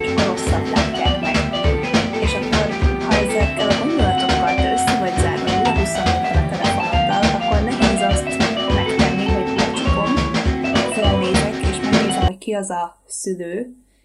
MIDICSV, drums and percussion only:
0, 0, Header, 1, 2, 480
1, 0, Start_track
1, 0, Tempo, 293830
1, 1715, Time_signature, 4, 2, 24, 8
1, 20064, End_track
2, 0, Start_track
2, 0, Title_t, "Drums"
2, 104, Note_on_c, 9, 38, 34
2, 267, Note_off_c, 9, 38, 0
2, 286, Note_on_c, 9, 38, 115
2, 286, Note_on_c, 9, 44, 90
2, 450, Note_off_c, 9, 38, 0
2, 450, Note_off_c, 9, 44, 0
2, 584, Note_on_c, 9, 38, 33
2, 667, Note_off_c, 9, 38, 0
2, 667, Note_on_c, 9, 38, 35
2, 762, Note_off_c, 9, 38, 0
2, 762, Note_on_c, 9, 38, 35
2, 766, Note_on_c, 9, 36, 111
2, 926, Note_off_c, 9, 38, 0
2, 929, Note_off_c, 9, 36, 0
2, 1057, Note_on_c, 9, 38, 32
2, 1220, Note_off_c, 9, 38, 0
2, 1237, Note_on_c, 9, 38, 110
2, 1237, Note_on_c, 9, 44, 79
2, 1400, Note_off_c, 9, 38, 0
2, 1400, Note_off_c, 9, 44, 0
2, 1539, Note_on_c, 9, 38, 37
2, 1703, Note_off_c, 9, 38, 0
2, 1713, Note_on_c, 9, 38, 35
2, 1722, Note_on_c, 9, 36, 111
2, 1876, Note_off_c, 9, 38, 0
2, 1886, Note_off_c, 9, 36, 0
2, 2017, Note_on_c, 9, 38, 34
2, 2181, Note_off_c, 9, 38, 0
2, 2191, Note_on_c, 9, 38, 114
2, 2191, Note_on_c, 9, 44, 88
2, 2354, Note_off_c, 9, 38, 0
2, 2354, Note_off_c, 9, 44, 0
2, 2500, Note_on_c, 9, 38, 34
2, 2664, Note_off_c, 9, 38, 0
2, 2680, Note_on_c, 9, 38, 37
2, 2683, Note_on_c, 9, 36, 113
2, 2843, Note_off_c, 9, 38, 0
2, 2847, Note_off_c, 9, 36, 0
2, 2984, Note_on_c, 9, 38, 35
2, 3147, Note_off_c, 9, 38, 0
2, 3162, Note_on_c, 9, 38, 107
2, 3162, Note_on_c, 9, 44, 85
2, 3326, Note_off_c, 9, 38, 0
2, 3326, Note_off_c, 9, 44, 0
2, 3475, Note_on_c, 9, 38, 35
2, 3638, Note_off_c, 9, 38, 0
2, 3650, Note_on_c, 9, 36, 112
2, 3650, Note_on_c, 9, 38, 36
2, 3813, Note_off_c, 9, 36, 0
2, 3813, Note_off_c, 9, 38, 0
2, 3943, Note_on_c, 9, 38, 33
2, 4106, Note_off_c, 9, 38, 0
2, 4122, Note_on_c, 9, 38, 107
2, 4122, Note_on_c, 9, 44, 90
2, 4285, Note_off_c, 9, 38, 0
2, 4285, Note_off_c, 9, 44, 0
2, 4419, Note_on_c, 9, 38, 35
2, 4583, Note_off_c, 9, 38, 0
2, 4600, Note_on_c, 9, 38, 37
2, 4605, Note_on_c, 9, 36, 121
2, 4763, Note_off_c, 9, 38, 0
2, 4769, Note_off_c, 9, 36, 0
2, 4897, Note_on_c, 9, 38, 35
2, 5060, Note_off_c, 9, 38, 0
2, 5077, Note_on_c, 9, 38, 108
2, 5077, Note_on_c, 9, 44, 89
2, 5240, Note_off_c, 9, 38, 0
2, 5240, Note_off_c, 9, 44, 0
2, 5372, Note_on_c, 9, 38, 37
2, 5535, Note_off_c, 9, 38, 0
2, 5560, Note_on_c, 9, 38, 37
2, 5561, Note_on_c, 9, 36, 111
2, 5724, Note_off_c, 9, 38, 0
2, 5725, Note_off_c, 9, 36, 0
2, 5856, Note_on_c, 9, 38, 34
2, 6020, Note_off_c, 9, 38, 0
2, 6045, Note_on_c, 9, 38, 112
2, 6045, Note_on_c, 9, 44, 92
2, 6208, Note_off_c, 9, 38, 0
2, 6208, Note_off_c, 9, 44, 0
2, 6346, Note_on_c, 9, 38, 34
2, 6510, Note_off_c, 9, 38, 0
2, 6523, Note_on_c, 9, 36, 112
2, 6523, Note_on_c, 9, 38, 36
2, 6686, Note_off_c, 9, 38, 0
2, 6687, Note_off_c, 9, 36, 0
2, 6820, Note_on_c, 9, 38, 33
2, 6983, Note_off_c, 9, 38, 0
2, 7002, Note_on_c, 9, 38, 113
2, 7002, Note_on_c, 9, 44, 84
2, 7165, Note_off_c, 9, 38, 0
2, 7165, Note_off_c, 9, 44, 0
2, 7289, Note_on_c, 9, 38, 36
2, 7452, Note_off_c, 9, 38, 0
2, 7469, Note_on_c, 9, 38, 37
2, 7478, Note_on_c, 9, 36, 116
2, 7632, Note_off_c, 9, 38, 0
2, 7642, Note_off_c, 9, 36, 0
2, 7769, Note_on_c, 9, 38, 34
2, 7933, Note_off_c, 9, 38, 0
2, 7960, Note_on_c, 9, 38, 110
2, 7960, Note_on_c, 9, 44, 90
2, 8123, Note_off_c, 9, 38, 0
2, 8123, Note_off_c, 9, 44, 0
2, 8262, Note_on_c, 9, 38, 34
2, 8352, Note_off_c, 9, 38, 0
2, 8352, Note_on_c, 9, 38, 35
2, 8447, Note_on_c, 9, 36, 112
2, 8455, Note_off_c, 9, 38, 0
2, 8455, Note_on_c, 9, 38, 37
2, 8611, Note_off_c, 9, 36, 0
2, 8619, Note_off_c, 9, 38, 0
2, 8750, Note_on_c, 9, 38, 33
2, 8913, Note_off_c, 9, 38, 0
2, 8938, Note_on_c, 9, 38, 59
2, 8938, Note_on_c, 9, 44, 82
2, 9101, Note_off_c, 9, 38, 0
2, 9101, Note_off_c, 9, 44, 0
2, 9227, Note_on_c, 9, 43, 86
2, 9391, Note_off_c, 9, 43, 0
2, 9408, Note_on_c, 9, 36, 111
2, 9420, Note_on_c, 9, 38, 36
2, 9571, Note_off_c, 9, 36, 0
2, 9583, Note_off_c, 9, 38, 0
2, 9721, Note_on_c, 9, 38, 34
2, 9885, Note_off_c, 9, 38, 0
2, 9895, Note_on_c, 9, 38, 111
2, 9895, Note_on_c, 9, 44, 89
2, 10059, Note_off_c, 9, 38, 0
2, 10059, Note_off_c, 9, 44, 0
2, 10187, Note_on_c, 9, 38, 34
2, 10350, Note_off_c, 9, 38, 0
2, 10366, Note_on_c, 9, 36, 119
2, 10371, Note_on_c, 9, 38, 38
2, 10530, Note_off_c, 9, 36, 0
2, 10535, Note_off_c, 9, 38, 0
2, 10661, Note_on_c, 9, 38, 34
2, 10824, Note_off_c, 9, 38, 0
2, 10846, Note_on_c, 9, 38, 111
2, 10846, Note_on_c, 9, 44, 80
2, 11009, Note_off_c, 9, 38, 0
2, 11009, Note_off_c, 9, 44, 0
2, 11147, Note_on_c, 9, 38, 36
2, 11310, Note_off_c, 9, 38, 0
2, 11326, Note_on_c, 9, 36, 108
2, 11327, Note_on_c, 9, 38, 34
2, 11489, Note_off_c, 9, 36, 0
2, 11490, Note_off_c, 9, 38, 0
2, 11621, Note_on_c, 9, 38, 35
2, 11784, Note_off_c, 9, 38, 0
2, 11801, Note_on_c, 9, 38, 117
2, 11801, Note_on_c, 9, 44, 91
2, 11964, Note_off_c, 9, 38, 0
2, 11964, Note_off_c, 9, 44, 0
2, 12104, Note_on_c, 9, 38, 35
2, 12268, Note_off_c, 9, 38, 0
2, 12286, Note_on_c, 9, 36, 121
2, 12292, Note_on_c, 9, 38, 39
2, 12449, Note_off_c, 9, 36, 0
2, 12455, Note_off_c, 9, 38, 0
2, 12579, Note_on_c, 9, 38, 34
2, 12743, Note_off_c, 9, 38, 0
2, 12768, Note_on_c, 9, 38, 107
2, 12768, Note_on_c, 9, 44, 87
2, 12931, Note_off_c, 9, 38, 0
2, 12931, Note_off_c, 9, 44, 0
2, 13054, Note_on_c, 9, 38, 35
2, 13217, Note_off_c, 9, 38, 0
2, 13244, Note_on_c, 9, 38, 35
2, 13247, Note_on_c, 9, 36, 121
2, 13407, Note_off_c, 9, 38, 0
2, 13411, Note_off_c, 9, 36, 0
2, 13542, Note_on_c, 9, 38, 35
2, 13705, Note_off_c, 9, 38, 0
2, 13723, Note_on_c, 9, 38, 112
2, 13723, Note_on_c, 9, 44, 88
2, 13886, Note_off_c, 9, 38, 0
2, 13886, Note_off_c, 9, 44, 0
2, 14022, Note_on_c, 9, 38, 35
2, 14186, Note_off_c, 9, 38, 0
2, 14206, Note_on_c, 9, 38, 38
2, 14209, Note_on_c, 9, 36, 116
2, 14370, Note_off_c, 9, 38, 0
2, 14372, Note_off_c, 9, 36, 0
2, 14503, Note_on_c, 9, 38, 33
2, 14666, Note_off_c, 9, 38, 0
2, 14681, Note_on_c, 9, 38, 107
2, 14681, Note_on_c, 9, 44, 82
2, 14845, Note_off_c, 9, 38, 0
2, 14845, Note_off_c, 9, 44, 0
2, 14983, Note_on_c, 9, 38, 35
2, 15146, Note_off_c, 9, 38, 0
2, 15161, Note_on_c, 9, 38, 35
2, 15168, Note_on_c, 9, 36, 115
2, 15325, Note_off_c, 9, 38, 0
2, 15331, Note_off_c, 9, 36, 0
2, 15456, Note_on_c, 9, 38, 35
2, 15619, Note_off_c, 9, 38, 0
2, 15653, Note_on_c, 9, 38, 113
2, 15653, Note_on_c, 9, 44, 88
2, 15816, Note_off_c, 9, 38, 0
2, 15816, Note_off_c, 9, 44, 0
2, 15940, Note_on_c, 9, 38, 35
2, 16033, Note_off_c, 9, 38, 0
2, 16033, Note_on_c, 9, 38, 33
2, 16120, Note_off_c, 9, 38, 0
2, 16120, Note_on_c, 9, 38, 37
2, 16126, Note_on_c, 9, 36, 123
2, 16284, Note_off_c, 9, 38, 0
2, 16289, Note_off_c, 9, 36, 0
2, 16418, Note_on_c, 9, 38, 34
2, 16581, Note_off_c, 9, 38, 0
2, 16600, Note_on_c, 9, 38, 61
2, 16600, Note_on_c, 9, 44, 81
2, 16764, Note_off_c, 9, 38, 0
2, 16764, Note_off_c, 9, 44, 0
2, 16889, Note_on_c, 9, 38, 91
2, 17053, Note_off_c, 9, 38, 0
2, 17074, Note_on_c, 9, 38, 36
2, 17079, Note_on_c, 9, 36, 114
2, 17237, Note_off_c, 9, 38, 0
2, 17242, Note_off_c, 9, 36, 0
2, 17374, Note_on_c, 9, 38, 36
2, 17537, Note_off_c, 9, 38, 0
2, 17564, Note_on_c, 9, 38, 119
2, 17564, Note_on_c, 9, 44, 87
2, 17728, Note_off_c, 9, 38, 0
2, 17728, Note_off_c, 9, 44, 0
2, 17859, Note_on_c, 9, 38, 33
2, 18023, Note_off_c, 9, 38, 0
2, 18037, Note_on_c, 9, 38, 40
2, 18041, Note_on_c, 9, 36, 120
2, 18201, Note_off_c, 9, 38, 0
2, 18204, Note_off_c, 9, 36, 0
2, 18342, Note_on_c, 9, 38, 36
2, 18506, Note_off_c, 9, 38, 0
2, 18525, Note_on_c, 9, 38, 112
2, 18525, Note_on_c, 9, 44, 84
2, 18689, Note_off_c, 9, 38, 0
2, 18689, Note_off_c, 9, 44, 0
2, 18821, Note_on_c, 9, 38, 38
2, 18984, Note_off_c, 9, 38, 0
2, 19005, Note_on_c, 9, 36, 112
2, 19011, Note_on_c, 9, 38, 35
2, 19169, Note_off_c, 9, 36, 0
2, 19174, Note_off_c, 9, 38, 0
2, 19310, Note_on_c, 9, 38, 35
2, 19473, Note_off_c, 9, 38, 0
2, 19481, Note_on_c, 9, 38, 114
2, 19481, Note_on_c, 9, 44, 96
2, 19644, Note_off_c, 9, 38, 0
2, 19644, Note_off_c, 9, 44, 0
2, 19788, Note_on_c, 9, 38, 36
2, 19951, Note_off_c, 9, 38, 0
2, 19962, Note_on_c, 9, 36, 121
2, 19962, Note_on_c, 9, 38, 39
2, 20064, Note_off_c, 9, 36, 0
2, 20064, Note_off_c, 9, 38, 0
2, 20064, End_track
0, 0, End_of_file